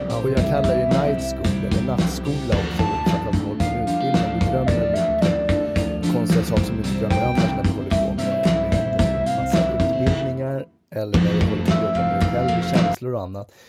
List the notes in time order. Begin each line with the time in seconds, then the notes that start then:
Already playing: C3 C4 E4 G4 D5
0.00 C4 E4
0.10 A#1 G4 C5, closed hi-hat
0.37 C2 C3 G3 C4 E4 G4 E5, kick, closed hi-hat
0.64 C2 G3 C4 E4 G4, kick, closed hi-hat
0.91 C2 C4, snare, closed hi-hat
1.04 C3 G3 C4 E4 G4
1.18 C2 E4, closed hi-hat
1.44 C2 C3 G3 C4 E4 G4, kick, closed hi-hat
1.71 C2 G3 C4 E4 G4, kick, closed hi-hat
1.98 C2 C4, snare, closed hi-hat
2.11 C4 E4 G4
2.25 C2 G4, open hi-hat
2.51 D2 D3 F3 D4 F4 A4, kick, crash
2.79 A3 A5, kick, snare, closed hi-hat
2.92 D2 D4 F4 A4
3.06 D2 D4, snare, closed hi-hat
3.33 D3 A3, kick, closed hi-hat
3.46 D4 F4 A4
3.59 D2 F3 F5, kick, closed hi-hat
3.86 D3 F3 G3 D4 F4 F5, closed hi-hat
3.90 A4
4.01 A3
4.14 D2 F3 D4 F4 A4, snare, closed hi-hat
4.40 C2 F3 A3 D4 F4 A4, kick, closed hi-hat
4.66 D2 D3 F3 D4 F4 A4 D5, kick, closed hi-hat
4.93 A3 E5, snare, closed hi-hat
5.08 D2 D4 F4 A4
5.21 D2 D4 D5, snare, closed hi-hat
5.49 D3 A3, kick, closed hi-hat
5.62 D4 F4 A4
5.75 D2 F3, kick, closed hi-hat
6.02 D3 F3 A3 D4 F4 A4, closed hi-hat
6.29 D2 F3 C4 D4 F4 A4, snare, closed hi-hat
6.43 D4
6.56 C2 C3 G3 C4 E4 C5, kick, closed hi-hat
6.84 C3 G3 C4 E4 C5, closed hi-hat
7.10 C4 G5, kick, snare, closed hi-hat
7.24 C2 C4 E4 C5
7.36 C2 E4, snare, clap, closed hi-hat
7.64 C3 C4, kick, closed hi-hat
7.78 C4 E4 C5
7.91 C2 G3 E5, kick, clap, closed hi-hat
8.18 C3 G3 A#3 C4 E4 C5 E5, closed hi-hat
8.32 C4
8.44 C2 G3 C4 E4 C5, snare, clap, closed hi-hat
8.71 A#1 G3 C4 E4 C5, kick, closed hi-hat
8.99 C2 C3 G3 C4 E4 C5 E5, kick, closed hi-hat
9.26 C4 F5, closed hi-hat
9.39 C2 C4 E4 C5
9.51 C2 E4 E5, snare, clap, closed hi-hat
9.80 C3 A#3, kick, closed hi-hat
9.93 C4 E4 C5
10.07 kick, crash
11.13 F1 F3 C4 E4 A4, kick, crash
11.40 F1 F3 A3 E4 A4, kick, ride
11.66 E4 E5 E6, snare, clap, ride
11.94 F1 F3 C4 A4 F5 F6, ride
12.21 F1, kick, clap, ride
12.48 F1 F3 A#3 C4 E4 A4, ride
12.62 C4
12.74 F1 F3 C4 E4 A4, snare, clap, ride